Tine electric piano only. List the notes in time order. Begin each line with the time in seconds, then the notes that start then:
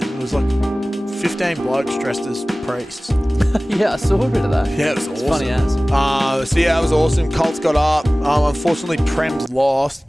Already playing: A#3 D4 D#4 G4
0.31 G#3 C4 D#4 G4
0.60 G#3 C4 D#4 G4
1.57 A#3 D4 F4 G4
1.86 A#3 D4 F4 G4
3.09 A#3 D4 D#4 G4
4.02 A#3 D4 D#4 G4
4.33 A#3 D4 D#4 G4
5.26 G#3 C4 D#4 G4
5.55 G#3 C4 D#4 G4
6.52 A#3 D4 F4 G4
6.81 A#3 D4 F4 G4
8.04 A#3 D4 D#4 G4
8.97 A#3 D4 D#4 G4
9.27 A#3 D4 D#4 G4